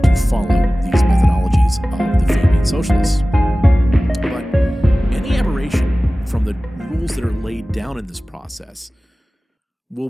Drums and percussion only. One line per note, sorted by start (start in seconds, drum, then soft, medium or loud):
0.04 kick loud
0.04 closed hi-hat medium
0.64 cross-stick medium
0.64 closed hi-hat medium
0.94 snare loud
1.23 kick loud
1.23 closed hi-hat medium
1.54 kick medium
1.84 cross-stick medium
1.84 closed hi-hat medium
2.29 snare loud
2.44 kick loud
2.44 closed hi-hat medium
3.04 cross-stick medium
3.04 closed hi-hat medium
3.63 kick loud
3.63 closed hi-hat medium
3.94 kick loud
3.94 snare medium
4.24 cross-stick medium
4.24 snare loud
4.24 closed hi-hat medium
4.54 kick medium
4.84 kick loud
4.84 closed hi-hat medium
5.44 cross-stick medium
5.44 closed hi-hat medium
5.74 snare loud
6.03 kick loud
6.03 closed hi-hat medium
6.34 kick medium
6.64 cross-stick medium
6.64 closed hi-hat medium
7.10 snare loud
7.24 kick loud
7.69 kick medium
7.84 cross-stick medium
8.44 kick medium
8.44 snare medium
8.52 snare soft
8.60 snare medium
8.67 snare medium
8.74 snare medium
8.82 snare medium
8.90 snare medium
8.97 snare medium
9.04 snare medium
9.12 snare medium
9.20 snare medium
9.27 snare medium
9.34 snare medium
9.42 snare medium
9.50 snare loud